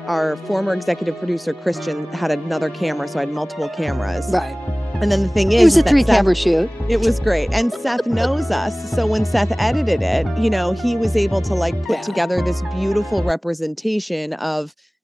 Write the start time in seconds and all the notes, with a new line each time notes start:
Already playing: E3 B3 E4 F#4 G#4 D#5
0.04 F#4 G#4 D#5
0.43 F#4 G#4 D#5
0.69 F#4 G#4 D#5
1.10 F#4 G#4 D#5
1.49 F#4 G#4 D#5
1.73 D#3 G3 A#3 D#4 F4 G4 D5
1.78 G4 D5
2.17 F4 G4 D5
2.55 F4 G4 D5
2.81 F4 G4 D5
3.23 F4 G4 D5
3.36 D5
3.49 F4 G4 D5 F5 A#5
3.62 D#5 A5
3.77 D5 G5
3.85 C#2 C#3 C#4 D#4 F4 G#4 C5 D#5 F5
3.91 C5 D#5
4.15 F5
4.29 F4 C5 D#5
4.42 G#5
4.67 C2 F4 C5 D#5
4.94 C#2 F4 C5 D#5 G#5
5.09 C#2
5.35 C2 F4 C5 D#5
5.47 C#2 D#5
5.62 F4 C5 D#5
5.71 A1 A3 B3 E4 G#4 E5
5.77 B4 C#5
5.88 G#1
6.00 A1 G#4 B4 C#5
6.42 G#4 B4 C#5
6.80 G#1 G#4 B4 C#5
7.07 A1 G#4 B4 C#5
7.21 G#1
7.48 A1 G#4 B4 C#5
7.60 C#5
7.74 G#4 B4 C#5
7.87 D#5
8.10 E2 E3 E4 F#4 G#4 D#5
8.15 G#4 F#5
8.40 E5
8.54 F#4 G#4 E5
8.92 D#2 F#4 G#4 D#5
9.19 E2 F#4 G#4 D#5
9.33 E2
9.60 D#2 F#4 G#4 D#5
9.72 E2 E5
9.87 F#4 G#4 D#5
9.98 D#2
10.13 C#2
10.22 D#2 D#3 G3 A#3 D#4 F4 G4 D5
10.26 G4 D5 F5
10.52 F5
10.66 F4 G4 D5
10.79 F5
11.05 D2 F4 G4 D5
11.31 D#2 F4 G4 D5
11.46 D2
11.72 D#2 F4 G4 D5
11.85 A#5
11.99 F4 G4 D5
12.12 A#5
12.35 C#2 C#3 C#4 D#4 F4 G#4 C5 D#5 C6
12.40 C5 C#5
12.48 D#5
12.65 G#5
12.78 F4 C5 D#5
12.91 G#5
13.17 C2 F4 C5 D#5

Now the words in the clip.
Our former executive producer Christian had another camera, so I had multiple cameras. Right. And then the thing is, It was a three Seth- camera shoot. it was great. And Seth knows us. So when Seth edited it, you know, he was able to like put Yeah. together this beautiful representation of,